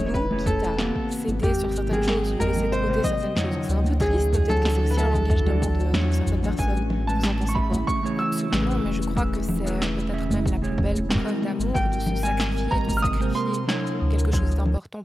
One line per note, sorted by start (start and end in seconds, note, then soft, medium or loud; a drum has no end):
0.00 0.91 E1 loud
0.00 1.06 C#3 medium
0.00 1.07 E3 medium
0.00 0.26 A3 medium
0.00 0.26 C#4 medium
0.00 1.06 E4 medium
0.00 0.26 G#4 medium
0.00 0.27 E5 medium
0.06 0.13 C#5 medium
0.14 0.47 B4 medium
0.14 kick medium
0.14 cabasa soft
0.30 0.74 A3 medium
0.30 0.75 C#4 medium
0.30 0.75 G#4 medium
0.30 0.75 C#5 medium
0.30 high conga medium
0.46 1.07 A4 medium
0.46 kick medium
0.46 mid tom medium
0.46 cabasa medium
0.63 cabasa soft
0.77 1.40 A#3 loud
0.77 1.39 B3 medium
0.77 1.39 C4 medium
0.77 1.39 G4 medium
0.77 snare medium
0.77 high conga medium
0.77 cabasa soft
0.95 kick medium
1.11 3.66 C3 medium
1.11 3.66 A#3 medium
1.11 3.66 D#5 medium
1.11 3.66 G5 medium
1.11 cabasa medium
1.28 1.40 G#1 medium
1.28 high conga medium
1.28 cabasa soft
1.42 2.36 G#1 medium
1.42 1.88 G#3 medium
1.42 1.88 C4 medium
1.42 1.94 G4 medium
1.42 1.88 G4 medium
1.42 1.89 A#4 medium
1.42 kick loud
1.42 mid tom medium
1.42 cabasa soft
1.76 cabasa medium
1.91 2.36 G#3 medium
1.91 2.36 C4 medium
1.91 2.37 G#4 medium
1.91 2.37 A#4 medium
1.91 2.36 G5 medium
1.91 high conga medium
1.91 low conga medium
1.91 cabasa soft
2.08 snare medium
2.08 cabasa soft
2.39 3.00 G#1 medium
2.39 2.84 G#3 medium
2.39 2.85 C4 medium
2.39 2.85 G4 medium
2.39 2.73 A#4 medium
2.39 2.85 D#5 medium
2.39 mid tom medium
2.39 high conga medium
2.39 cabasa medium
2.56 low conga medium
2.56 cabasa soft
2.72 3.02 C5 medium
2.72 cabasa soft
2.88 3.33 G#3 medium
2.88 3.33 C4 medium
2.88 3.33 G4 medium
2.88 3.33 C5 medium
2.88 high conga medium
3.04 3.65 D#5 loud
3.04 kick medium
3.04 low conga medium
3.04 cabasa medium
3.22 cabasa soft
3.36 3.97 D3 medium
3.36 3.97 F#3 loud
3.36 3.98 E4 medium
3.36 3.98 C#5 loud
3.36 snare medium
3.36 mid tom medium
3.36 high conga medium
3.36 cabasa soft
3.68 4.46 D2 loud
3.68 6.56 E3 medium
3.68 6.56 A3 medium
3.68 6.56 D4 medium
3.68 6.56 F#4 medium
3.68 cabasa medium
3.85 high conga medium
3.85 cabasa soft
4.00 4.46 F#3 medium
4.00 4.46 D4 medium
4.00 4.46 E4 medium
4.00 4.47 G#4 loud
4.00 4.47 C#5 medium
4.00 kick loud
4.00 cabasa soft
4.33 mid tom medium
4.33 cabasa medium
4.49 5.94 D2 loud
4.49 4.93 F#3 medium
4.49 4.94 D4 medium
4.49 4.94 E4 medium
4.49 4.92 A4 loud
4.49 4.94 C#5 medium
4.49 high conga medium
4.49 low conga medium
4.49 cabasa soft
4.65 snare medium
4.65 cabasa soft
4.90 4.97 B4 medium
4.97 5.42 F#3 medium
4.97 5.43 D4 medium
4.97 5.43 E4 medium
4.97 5.90 A4 loud
4.97 5.43 E5 medium
4.97 cabasa medium
5.14 kick medium
5.14 low conga medium
5.14 cabasa soft
5.30 kick medium
5.30 mid tom medium
5.30 cabasa soft
5.46 5.90 F#3 medium
5.46 5.91 D4 medium
5.46 5.91 E4 medium
5.46 5.91 D5 medium
5.46 high conga medium
5.62 kick loud
5.62 cabasa medium
5.80 cabasa soft
5.93 6.22 E2 medium
5.93 6.55 F#3 medium
5.93 6.55 D4 medium
5.93 6.55 E4 medium
5.93 6.56 C#5 loud
5.93 snare loud
5.93 high conga medium
5.93 cabasa soft
6.12 cabasa soft
6.26 6.54 A1 medium
6.26 mid tom medium
6.26 cabasa medium
6.43 high conga medium
6.43 cabasa soft
6.58 7.84 A1 loud
6.58 11.39 C#3 medium
6.58 11.39 E3 medium
6.58 7.04 A3 medium
6.58 7.04 C#4 medium
6.58 11.39 E4 medium
6.58 7.04 G#4 medium
6.58 7.05 B4 medium
6.58 7.10 G#5 medium
6.58 kick loud
6.58 cabasa medium
6.77 cabasa soft
6.90 low conga medium
7.07 7.52 G#3 medium
7.07 7.51 A3 medium
7.07 7.52 C#4 medium
7.07 7.53 B4 medium
7.07 7.46 A5 medium
7.07 cabasa medium
7.23 snare loud
7.23 cabasa medium
7.41 cabasa soft
7.49 7.55 C#6 medium
7.54 8.00 A3 medium
7.54 8.01 C#4 medium
7.54 8.01 G#4 medium
7.54 8.01 E5 medium
7.54 7.88 B5 medium
7.54 kick loud
7.72 kick medium
7.72 high conga medium
7.72 cabasa medium
7.87 8.21 C#6 medium
7.87 kick loud
7.87 cabasa medium
8.03 8.48 A3 medium
8.03 8.48 C#4 medium
8.03 8.49 G#4 medium
8.03 8.49 C#5 medium
8.03 cabasa soft
8.19 8.80 E6 loud
8.38 cabasa medium
8.51 8.79 A1 medium
8.51 9.12 A3 medium
8.51 9.13 C#4 medium
8.51 9.13 G#4 medium
8.51 9.13 B4 loud
8.51 snare loud
8.51 cabasa medium
8.71 cabasa soft
8.85 11.23 E1 loud
9.02 cabasa medium
9.15 9.61 A3 medium
9.15 9.62 C#4 medium
9.15 9.62 G#4 medium
9.15 9.62 B4 medium
9.15 kick loud
9.15 cabasa medium
9.34 cabasa soft
9.49 low conga medium
9.64 10.09 A3 medium
9.64 10.10 C#4 medium
9.64 10.10 G#4 medium
9.64 10.10 B4 medium
9.64 cabasa medium
9.82 snare loud
9.82 cabasa medium
9.99 cabasa soft
10.12 10.58 A3 medium
10.12 10.59 C#4 medium
10.12 10.59 G#4 medium
10.12 10.59 E5 medium
10.31 mid tom medium
10.31 high conga medium
10.31 cabasa medium
10.46 kick loud
10.46 cabasa medium
10.62 11.06 A3 medium
10.62 11.07 C#4 medium
10.62 11.07 G#4 medium
10.62 11.07 C#5 medium
10.62 cabasa soft
10.78 kick loud
10.78 mid tom medium
10.78 low conga medium
10.95 high conga medium
10.95 cabasa medium
11.09 11.71 G#3 loud
11.09 11.71 C4 medium
11.09 11.71 G4 medium
11.09 11.72 A#4 loud
11.09 snare loud
11.09 cabasa medium
11.28 cabasa soft
11.42 13.98 C3 medium
11.42 13.98 A#3 medium
11.42 13.98 A#4 medium
11.42 high conga medium
11.59 11.72 G#1 medium
11.59 cabasa medium
11.73 12.68 G#1 medium
11.73 12.19 G#3 medium
11.73 12.20 C4 medium
11.73 12.20 G4 medium
11.73 12.20 A#4 medium
11.73 12.20 G5 medium
11.73 kick loud
11.73 cabasa medium
11.93 cabasa soft
12.06 low conga medium
12.23 12.68 G3 medium
12.23 12.68 G#3 medium
12.23 12.68 C4 medium
12.23 12.69 A#4 medium
12.23 12.73 G#5 medium
12.23 cabasa medium
12.40 snare loud
12.40 cabasa medium
12.57 cabasa soft
12.70 13.32 G#1 medium
12.70 13.16 G#3 medium
12.70 13.16 C4 medium
12.70 13.17 G4 medium
12.70 13.17 D#5 medium
12.70 12.95 A#5 medium
12.70 kick loud
12.88 kick medium
12.88 high conga medium
12.88 cabasa medium
12.97 13.04 F6 medium
13.02 13.37 D#6 loud
13.02 kick loud
13.02 cabasa medium
13.19 13.64 G#3 medium
13.19 13.64 C4 medium
13.19 13.65 G4 medium
13.19 13.65 C5 medium
13.19 cabasa soft
13.35 13.96 C6 loud
13.54 cabasa medium
13.67 14.29 F#3 medium
13.67 14.29 D4 medium
13.67 14.29 E4 medium
13.67 14.29 C#5 loud
13.67 snare medium
13.67 cabasa medium
13.87 cabasa soft
14.01 14.78 D2 loud
14.01 14.78 D3 medium
14.01 14.78 F#3 medium
14.01 14.78 A3 medium
14.01 14.78 E4 medium
14.19 cabasa medium
14.31 14.77 F#3 medium
14.31 14.78 D4 medium
14.31 14.78 E4 medium
14.31 14.78 C#5 medium
14.31 kick loud
14.31 cabasa medium
14.51 cabasa soft
14.65 low conga medium